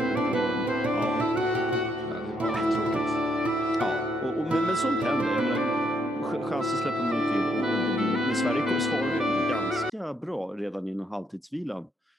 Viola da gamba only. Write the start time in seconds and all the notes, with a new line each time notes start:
0.00 C4
0.16 D4
0.27 C4
0.33 B3
0.67 C4
0.85 D4
1.20 E4
1.38 F#4
1.73 F#4
2.43 E4
2.57 E4
2.95 D4
3.47 E4
3.81 F#4
4.52 E4
4.97 E4
5.03 D4
5.38 B3
5.55 D4
5.62 C4
5.69 D4
6.58 E4
6.93 E4
7.11 D4
7.56 C4
7.64 B3
7.97 A3
8.14 B3
8.32 C4
8.50 D4
8.66 B3
9.02 C4
9.11 E4
9.18 D4
9.54 E4
9.72 F#4
9.84 F#4